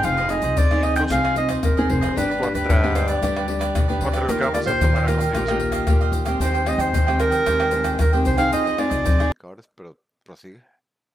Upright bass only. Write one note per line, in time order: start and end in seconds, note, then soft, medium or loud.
0.04 0.38 F1 medium
0.43 0.55 C2 medium
0.57 1.02 F2 medium
1.10 1.55 C2 medium
1.64 1.86 F1 medium
1.90 2.12 F1 loud
2.17 2.51 G1 medium
2.55 2.67 D2 medium
2.70 3.15 G2 medium
3.22 3.67 D2 medium
3.75 3.99 B1 medium
4.02 4.26 D2 medium
4.29 4.62 D#2 medium
4.66 4.78 A#1 medium
4.81 5.26 D#3 medium
5.33 5.79 A#1 medium
5.87 6.10 D#2 medium
6.12 6.35 D#2 medium
6.40 6.74 D#2 medium
6.78 6.90 D#2 medium
6.93 7.38 D#3 medium
7.47 7.92 D#2 medium
8.00 8.22 D#2 medium
8.26 8.49 C2 loud
8.53 8.87 F2 medium
8.91 9.03 C2 medium
9.06 9.32 F3 loud